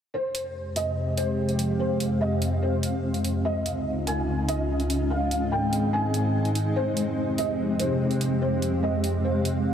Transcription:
0.14 F2 C3 G#3 C4 G4 C5
0.35 G#3, closed hi-hat
0.76 D#5, closed hi-hat
0.86 F5
1.17 C5, closed hi-hat
1.49 closed hi-hat
1.59 closed hi-hat
1.79 C5
2.00 closed hi-hat
2.21 D#5
2.42 closed hi-hat
2.62 C5
2.83 closed hi-hat
3.14 closed hi-hat
3.24 closed hi-hat
3.45 C#2 C#3 C#4 D#4 F4 D#5
3.62 F4, closed hi-hat
4.07 G#5, closed hi-hat
4.12 D#5
4.48 D#5, closed hi-hat
4.80 closed hi-hat
4.90 closed hi-hat
5.10 G#2 D#3 C4 G#4 F5
5.25 D#4
5.31 closed hi-hat
5.52 G5
5.73 closed hi-hat
5.93 G#5
6.14 closed hi-hat
6.45 closed hi-hat
6.55 closed hi-hat
6.76 F2 C3 G#3 G4 C5
6.97 closed hi-hat
7.38 D#5, closed hi-hat
7.79 C5 F5, closed hi-hat
8.11 closed hi-hat
8.21 closed hi-hat
8.42 C5
8.62 closed hi-hat
8.83 D#5
9.04 closed hi-hat
9.24 C5
9.45 closed hi-hat

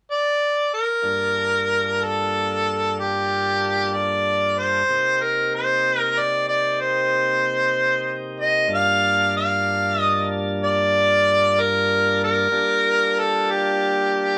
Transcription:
0.11 D5
0.74 A#4
1.02 G2 A#3 D4 F4 A4
2.03 A4
2.99 G4
3.95 D5
4.58 C5
4.88 C3 A#3 C4 D#4 G4
5.23 A#4
5.55 C5
5.99 A#4
6.19 D5
6.48 D5
6.81 C5
8.40 D#5
8.68 G2 A#3 D4 F4 A5
8.74 F5
9.37 F5
10.01 D#5
10.64 D5
11.60 A#4
12.24 A#4
12.51 G3 A#3 D4 F4 A5
13.19 A4
13.51 G4

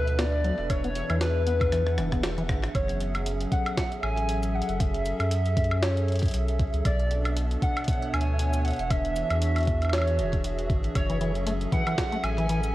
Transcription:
Already playing: D2 B2 B3 D4 A4 B4 E5
0.07 closed hi-hat
0.18 B3 D5, snare, closed hi-hat
0.44 F#3, closed hi-hat
0.59 E1
0.70 E3 C#5, kick, closed hi-hat, high woodblock
0.84 B3 G#4, closed hi-hat
0.95 closed hi-hat
1.10 E2 E3, closed hi-hat, high woodblock
1.21 B4, snare, closed hi-hat
1.36 F#5
1.47 B3, closed hi-hat
1.61 kick, closed hi-hat, high woodblock
1.72 E3, cross-stick, closed hi-hat
1.87 cross-stick
1.98 E1 E3, cross-stick, closed hi-hat
2.12 B3, kick, cross-stick, closed hi-hat
2.24 cross-stick, snare, closed hi-hat
2.38 E3, closed hi-hat
2.49 G#1, kick, cross-stick, closed hi-hat
2.64 cross-stick, closed hi-hat
2.75 F#1 F#3 C#4 C#5 E5, kick, closed hi-hat, high woodblock
2.89 closed hi-hat
3.00 closed hi-hat
3.15 closed hi-hat, high woodblock
3.26 A4, closed hi-hat
3.41 E5, closed hi-hat
3.52 F#5, kick, closed hi-hat
3.66 closed hi-hat, high woodblock
3.77 F#5, kick, snare, closed hi-hat
3.92 closed hi-hat
4.03 A1 G#5, high woodblock
4.17 closed hi-hat
4.29 closed hi-hat
4.43 closed hi-hat, shaker
4.55 F#5
4.62 closed hi-hat
4.69 F#1, closed hi-hat
4.80 E5, kick, closed hi-hat
4.94 closed hi-hat
5.06 closed hi-hat, shaker
5.20 F#2, closed hi-hat, high woodblock
5.31 closed hi-hat
5.46 closed hi-hat
5.57 kick, closed hi-hat
5.64 closed hi-hat
5.71 high woodblock
5.83 C#5, snare, closed hi-hat
5.97 closed hi-hat
6.08 closed hi-hat
6.12 closed hi-hat
6.16 closed hi-hat
6.19 kick, closed hi-hat
6.23 closed hi-hat
6.26 closed hi-hat
6.28 closed hi-hat
6.31 closed hi-hat
6.34 B1, closed hi-hat
6.48 closed hi-hat
6.60 kick, closed hi-hat
6.74 C#2, closed hi-hat
6.85 B1 B2 D5, kick, closed hi-hat, high woodblock
6.94 D4
7.00 B3, closed hi-hat
7.11 closed hi-hat
7.25 closed hi-hat, high woodblock
7.37 closed hi-hat
7.51 closed hi-hat
7.62 F#5, kick, closed hi-hat
7.77 C#5, closed hi-hat, high woodblock
7.84 F#5, kick, closed hi-hat
7.88 closed hi-hat
8.02 closed hi-hat
8.13 D2 G#5, closed hi-hat, high woodblock
8.21 closed hi-hat
8.39 closed hi-hat
8.54 closed hi-hat, shaker
8.64 F#5, closed hi-hat
8.68 closed hi-hat
8.70 closed hi-hat
8.73 closed hi-hat
8.76 E1, closed hi-hat
8.79 closed hi-hat
8.90 E3 E5, kick, closed hi-hat, high woodblock
9.05 closed hi-hat
9.13 G#4, closed hi-hat, shaker
9.21 F#4 E5
9.30 E2, closed hi-hat, high woodblock
9.42 closed hi-hat
9.56 closed hi-hat, high woodblock
9.58 closed hi-hat
9.60 closed hi-hat
9.63 closed hi-hat
9.65 kick, closed hi-hat
9.67 closed hi-hat
9.82 closed hi-hat, high woodblock
9.84 high woodblock
9.89 C#5, snare, closed hi-hat, high woodblock
9.93 high woodblock
9.98 high woodblock
10.01 high woodblock
10.07 closed hi-hat
10.19 E1, closed hi-hat
10.33 kick, closed hi-hat
10.44 closed hi-hat
10.59 closed hi-hat
10.70 G#1, kick, closed hi-hat
10.84 closed hi-hat
10.95 F#1 F#3 C#5, kick, closed hi-hat, high woodblock
11.10 E3 A4, closed hi-hat
11.14 C#4
11.21 E3, closed hi-hat
11.35 closed hi-hat
11.47 A3, closed hi-hat
11.61 closed hi-hat
11.72 E3 F#5, kick, closed hi-hat
11.87 E3, closed hi-hat, high woodblock
11.98 F#5, kick, snare, closed hi-hat
12.12 A3, closed hi-hat
12.24 A1 G#5, closed hi-hat, high woodblock
12.38 E3, closed hi-hat
12.49 E3, closed hi-hat
12.64 closed hi-hat, shaker

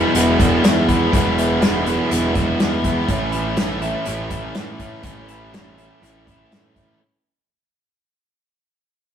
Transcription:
Already playing: E2 B2 E3 F#3 G#3 B3 E4 F#4
0.15 E1 E3 F#3 G#3 B3 E4, closed hi-hat
0.39 E3 G#3 B3 E4 F#4, kick, closed hi-hat
0.63 E2 E3 G#3 B3 E4 G#4, snare, closed hi-hat
0.88 G#3 B3 E4, kick, closed hi-hat
1.12 E1 E2 B2 E3 F#3 G#3 B3 E4, kick, closed hi-hat
1.37 E3 G#3 B3 E4, closed hi-hat
1.61 E2 B2 E3 F#3 G#3 B3 E4, snare, closed hi-hat
1.86 E3 G#3 B3 E4 F#4, closed hi-hat
2.11 E1 E3 F#3 G#3 B3 E4, closed hi-hat
2.35 E3 G#3 B3 E4 F#4, kick, closed hi-hat
2.59 E2 E3 G#3 B3 E4 G#4, snare, closed hi-hat
2.84 G#3 B3 E4, kick, closed hi-hat
3.08 A1 A2 E3 A3 C#4 E4, kick, closed hi-hat
3.32 A3 C#4 E4, closed hi-hat
3.56 A2 E3 A3 C#4 E4, snare, closed hi-hat
3.80 A3 C#4 E4, closed hi-hat
4.05 A1 A2 E3 A3 C#4 E4, closed hi-hat
4.29 A3 C#4 E4, kick, closed hi-hat
4.54 A2 E3 A3 C#4 E4 A4, snare, closed hi-hat
4.79 A3 C#4 E4, kick, closed hi-hat
5.02 A1 A2 E3 A3 C#4 E4, kick, closed hi-hat
5.28 A3 C#4 E4, closed hi-hat
5.52 A2 E3 A3 C#4 E4, snare, closed hi-hat
5.78 A3 C#4 E4, closed hi-hat
6.01 A1 A2 E3 A3 C#4 E4, closed hi-hat
6.27 A3 C#4 E4, kick, closed hi-hat
6.51 A2 E3 A3 C#4 E4 A4, snare, closed hi-hat
6.76 A3 C#4 E4, kick, closed hi-hat

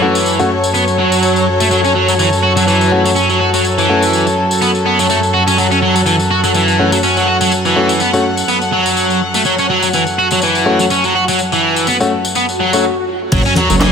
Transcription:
Already playing: F#2 E3 F#3 A4 C#5
0.02 A3 C#4 F#4
0.15 tambourine
0.26 tambourine
0.39 A3 C#4 F#4, tambourine
0.64 tambourine
0.74 B3, tambourine
0.88 tambourine
0.98 F#3
1.12 tambourine
1.23 tambourine
1.36 tambourine
1.60 A3, tambourine
1.71 F#3, tambourine
1.84 C#4, tambourine
1.95 F#3
2.08 F#3, tambourine
2.19 E3, tambourine
2.33 tambourine
2.43 F#4
2.57 F#3, tambourine
2.67 E3, tambourine
2.81 tambourine
2.92 A3 C#4 F#4
3.05 F#3, tambourine
3.16 C#4, tambourine
3.30 F#3, tambourine
3.41 F#4
3.54 F#3, tambourine
3.65 tambourine
3.78 E3, tambourine
3.89 A3 C#4 F#4
4.02 tambourine
4.13 tambourine
4.27 tambourine
4.51 tambourine
4.62 B3, tambourine
4.75 tambourine
4.86 B3
4.99 F#3, tambourine
5.10 A3, tambourine
5.23 tambourine
5.34 F#4
5.48 C#4, tambourine
5.58 F#3 F#5, tambourine
5.72 C#4, tambourine
5.82 F#3
5.96 F#3, tambourine
6.06 E3, tambourine
6.20 tambourine
6.31 F#4
6.44 F#3, tambourine
6.54 E3, tambourine
6.68 tambourine
6.79 A3 C#4 F#4
6.92 F#3, tambourine
7.03 C#4, tambourine
7.17 F#3, tambourine
7.28 F#4
7.41 F#3, tambourine
7.52 tambourine
7.65 E3, tambourine
7.76 A3 C#4 F#4
7.89 tambourine
8.00 B3, tambourine
8.13 A3 C#4 F#4, tambourine
8.37 tambourine
8.48 B3, tambourine
8.61 tambourine
8.73 F#3
8.86 tambourine
8.97 tambourine
9.10 tambourine
9.34 A3, tambourine
9.45 F#3, tambourine
9.58 C#4, tambourine
9.70 F#3
9.83 F#3, tambourine
9.93 E3, tambourine
10.07 tambourine
10.19 F#4
10.31 F#3, tambourine
10.42 E3, tambourine
10.55 tambourine
10.66 A3 C#4 F#4
10.79 F#3, tambourine
10.90 C#4, tambourine
11.04 F#3, tambourine
11.15 F#4
11.28 F#3, tambourine
11.39 tambourine
11.52 E3, tambourine
11.76 tambourine
11.87 B3, tambourine
12.00 A3 C#4 F#4, tambourine
12.25 tambourine
12.35 B3, tambourine, swell
12.49 tambourine
12.60 F#3
12.73 A3 C#4 F#4, tambourine
13.32 F#1 F#3 F#4 A4 C#5, kick, closed hi-hat, crash, tambourine, sub drop, muted conga
13.45 C#4, tambourine
13.56 F#3, closed hi-hat, high conga
13.70 F#1 F#3, tambourine, muted conga
13.80 E3, snare, clap, closed hi-hat, tambourine

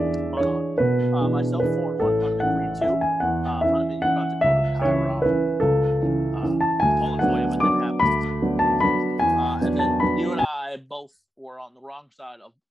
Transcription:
Already playing: E2 E3 D4 D5 E5
0.00 G#4
0.37 E3 D4 G#4 C#5
0.78 B2 B4
1.20 E3 D4 G#4
1.60 E3 D4 G#4 B4
2.00 A1 A4
2.40 E3 C#4 E4 F#5
2.81 E3 C#4 E4 E5
3.01 G#5
3.20 E2 F#5
3.61 E3 C#4 E4 E5
4.02 E3 C#4 E4 F#5
4.41 C#2 E5
4.82 E3 C#4 E4 C#5
5.22 E3 C#4 E4 B4
5.60 C#2 A4
6.02 E3 C#4 E4
6.43 E3 C#4 E4
6.61 A5
6.80 D2 G#5
7.19 F#3 B3 D4 F#5
7.60 F#3 B3 D4 D6
8.00 D2 B5
8.42 F#3 B3 D4
8.59 A5
8.80 F#3 B3 D4 B5
9.19 E2 G#5
9.62 F#3 B3 D4
9.79 A5
10.00 F#3 B3 D4 B5
10.39 B2 G#5

